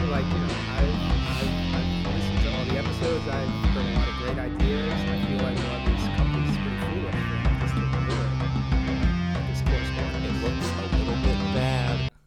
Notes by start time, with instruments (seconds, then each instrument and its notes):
Already playing: fingered electric bass F1, distorted electric guitar F2
0.15 mid tom
0.31 floor tom
0.46 fingered electric bass A1, distorted electric guitar A2, snare
0.78 fingered electric bass F1, distorted electric guitar F2, kick, floor tom
0.94 mid tom
1.10 fingered electric bass C2, distorted electric guitar C3, kick, floor tom
1.26 floor tom
1.41 fingered electric bass F1, distorted electric guitar F2, mid tom
1.73 floor tom
2.04 fingered electric bass G1, distorted electric guitar G2, floor tom
2.36 fingered electric bass A1, distorted electric guitar A2, kick, floor tom
2.53 floor tom
2.69 floor tom, mid tom
2.85 floor tom
3.01 snare, floor tom
3.33 floor tom
3.48 mid tom
3.63 fingered electric bass G1, distorted electric guitar G2, kick, floor tom
3.80 floor tom
3.96 fingered electric bass C2, distorted electric guitar C3, kick, mid tom
4.28 fingered electric bass G1, distorted electric guitar G2, floor tom
4.59 fingered electric bass G1, distorted electric guitar G2, kick, floor tom
4.91 floor tom
5.07 floor tom
5.23 mid tom
5.39 floor tom
5.55 fingered electric bass C2, distorted electric guitar C3, snare
5.86 fingered electric bass G1, distorted electric guitar G2, kick, floor tom
6.02 mid tom
6.18 fingered electric bass D2, distorted electric guitar D3, kick, floor tom
6.33 floor tom
6.49 fingered electric bass G1, distorted electric guitar G2, mid tom
6.81 floor tom
7.12 fingered electric bass A#1, distorted electric guitar A#2, floor tom
7.45 fingered electric bass C2, distorted electric guitar C3, kick, floor tom
7.61 floor tom
7.77 mid tom
7.93 floor tom
8.09 snare
8.40 floor tom
8.56 mid tom
8.72 fingered electric bass C2, distorted electric guitar C3, kick, floor tom
8.87 floor tom
9.03 fingered electric bass F2, distorted electric guitar F3, kick, mid tom
9.34 fingered electric bass C2, distorted electric guitar C3, floor tom
9.66 fingered electric bass C2, distorted electric guitar C3, kick, floor tom
9.98 floor tom
10.14 floor tom
10.29 mid tom
10.46 floor tom
10.61 fingered electric bass F2, distorted electric guitar F3, snare
10.92 fingered electric bass C2, distorted electric guitar C3, kick, floor tom
11.08 mid tom
11.23 fingered electric bass G2, distorted electric guitar G3, kick, floor tom
11.40 floor tom
11.55 fingered electric bass C2, distorted electric guitar C3, mid tom
11.87 floor tom